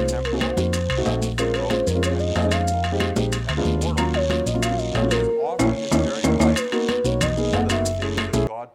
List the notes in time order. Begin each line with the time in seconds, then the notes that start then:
Already playing: C2 C5
0.08 high conga, long guiro, maracas
0.25 A#4, high conga, high timbale, maracas
0.32 A#3 C4 D#4 F#4
0.40 C5, high conga, high timbale, short guiro, claves, maracas
0.57 F2 A#3 C4 D#4 F#4, high conga, short guiro, maracas
0.73 high conga, high timbale, long guiro, maracas
0.89 C2, high conga, high timbale, claves, maracas
0.97 A3 C4 D#4 F#4
1.06 A#1, high conga, low timbale, short guiro, maracas
1.22 high conga, short guiro, maracas
1.38 G#3 C4 C#4 F4 A#4, high conga, high timbale, long guiro, claves, maracas
1.54 C#5, high conga, high timbale, maracas
1.70 G#3 C4 C#4 F4 C5, high conga, high timbale, short guiro, maracas
1.87 F2 A#4, high conga, short guiro, maracas
1.95 G#3 C4 C#4 F4
2.03 C#5, high conga, high timbale, long guiro, claves, maracas
2.10 G#3 C4 C#4 F4
2.19 D#5, high conga, maracas
2.35 F2, high conga, high timbale, low timbale, short guiro, maracas
2.43 G#3 C4 C#4 D#4
2.51 F5, high timbale, short guiro, claves, maracas
2.68 high conga, long guiro, maracas
2.84 high conga, high timbale, maracas
2.92 G#3 C4 D#4 G4
3.00 high conga, high timbale, short guiro, claves, maracas
3.16 A#1 G#3 C4 D#4 G4, high conga, short guiro, maracas
3.32 high conga, high timbale, long guiro, maracas
3.49 D2, high conga, high timbale, claves, maracas
3.57 G#3 B3 D4 F4
3.65 D#2, high conga, short guiro, maracas
3.81 high conga, short guiro, maracas
3.97 F#3 A#3 C#4 F4 A#5, high conga, high timbale, long guiro, claves, maracas
4.14 C#5, high conga, high timbale, maracas
4.30 F#3 A#3 C#4 F4, high conga, high timbale, short guiro, maracas
4.46 A#1 D#5, high conga, short guiro, maracas
4.54 F#3 A#3 C#4 F4
4.62 F5, high conga, high timbale, long guiro, claves, maracas
4.70 F#3 A#3 C#4 F4
4.78 D#5, high conga, maracas
4.94 A#1 C#5, high conga, high timbale, low timbale, short guiro, maracas
5.02 F#3 A#3 C#4 F4
5.11 A#4, high timbale, short guiro, claves, maracas
5.43 B4
5.59 A#1 A#3 C#4 E4 C#5, high conga, high timbale, long guiro, claves, maracas
5.91 D#2 A#3 C#4 D#4, high conga, high timbale, long guiro, claves, maracas
6.24 D#2 A#3 C#4 D#4 A#4, high conga, high timbale, long guiro, claves, maracas
6.40 D#2 A#3 C#4 D#4 C#5, high conga, high timbale, long guiro, claves, maracas
6.56 B4, high conga, high timbale, long guiro, claves, maracas
6.72 A#3 B3 D#4 F#4 A#4, high conga, high timbale, maracas
6.89 B4, high conga, high timbale, short guiro, maracas
7.04 B1 A#3 B3 D#4 F#4 C#5, high conga, short guiro, maracas
7.21 D#5, high conga, low conga, high timbale, long guiro, claves, maracas
7.37 A#3 B3 D#4 G#4, maracas
7.52 F#1 F#5, high conga, high timbale, low timbale, short guiro, maracas
7.69 A#3 B3 D#4 F#4 E5, high conga, high timbale, short guiro, claves, maracas
7.85 high conga, long guiro, maracas
8.01 A3 C#4 E4 G#4, high conga, high timbale, maracas
8.17 high conga, high timbale, short guiro, claves, maracas
8.33 B1 A3 C#4 E4 G#4, high conga, short guiro, maracas